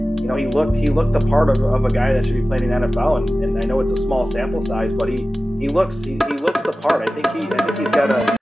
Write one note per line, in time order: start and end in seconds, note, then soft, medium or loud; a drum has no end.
0.00 0.68 D1 medium
0.00 6.17 A3 medium
0.00 6.17 F4 medium
0.00 0.67 D5 medium
0.18 closed hi-hat medium
0.52 closed hi-hat medium
0.69 6.20 D1 medium
0.69 6.19 G4 medium
0.86 closed hi-hat medium
1.21 closed hi-hat medium
1.55 closed hi-hat medium
1.90 closed hi-hat medium
2.24 closed hi-hat medium
2.58 closed hi-hat medium
2.93 closed hi-hat medium
3.28 closed hi-hat medium
3.62 closed hi-hat medium
3.97 closed hi-hat medium
4.31 closed hi-hat medium
4.66 closed hi-hat medium
5.00 closed hi-hat medium
5.17 closed hi-hat soft
5.34 closed hi-hat medium
5.69 closed hi-hat medium
6.04 closed hi-hat medium
6.20 8.37 A3 medium
6.20 8.37 F4 medium
6.20 8.37 D5 medium
6.20 kick medium
6.20 snare soft
6.20 riser medium
6.31 cross-stick soft
6.38 closed hi-hat medium
6.48 cross-stick medium
6.55 kick medium
6.55 snare soft
6.65 cross-stick medium
6.73 closed hi-hat medium
6.82 shaker medium
6.90 kick medium
6.90 cross-stick medium
6.90 snare soft
7.07 cross-stick medium
7.07 closed hi-hat medium
7.24 kick medium
7.24 cross-stick medium
7.24 snare medium
7.42 closed hi-hat medium
7.42 shaker soft
7.51 cross-stick medium
7.59 kick medium
7.59 snare medium
7.69 cross-stick medium
7.76 closed hi-hat medium
7.86 cross-stick medium
7.93 kick loud
7.93 snare medium
8.11 cross-stick medium
8.11 closed hi-hat medium
8.20 shaker medium
8.28 kick medium
8.28 cross-stick medium
8.28 snare medium